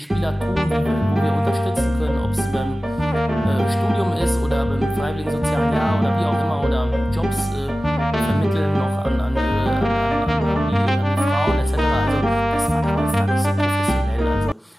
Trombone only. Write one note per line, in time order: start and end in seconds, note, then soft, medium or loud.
0.56 0.63 D4 loud
0.71 0.78 A#3 medium
0.86 1.19 A3 medium
1.17 1.77 A#3 medium
2.99 3.14 D4 medium
3.13 3.27 A#3 loud
3.28 3.60 A3 medium
3.59 4.20 A#3 medium
5.42 5.58 D4 medium
5.57 5.71 A#3 medium
5.72 6.05 A3 loud
6.03 6.63 A#3 medium
7.84 7.99 D4 loud
7.98 8.12 A#3 loud
8.13 8.45 A3 loud
8.43 9.04 G3 medium
9.37 9.68 D#4 loud
9.67 9.81 C4 medium
9.82 10.23 A#3 loud
10.27 10.44 A#3 loud
10.42 10.59 G3 loud
10.57 10.72 A3 medium
10.72 10.86 A#3 loud
10.88 10.94 C4 loud
11.03 11.16 D4 loud
11.18 11.59 D4 loud
11.78 12.09 D#4 loud
12.08 12.22 C4 loud
12.23 12.65 A#3 loud
12.69 12.82 A#3 medium
12.83 13.00 G3 medium
12.99 13.13 A3 medium
13.14 13.20 A#3 loud
13.29 13.43 C4 medium
13.44 13.51 D4 medium
13.59 14.01 D4 loud
14.19 14.52 D#4 medium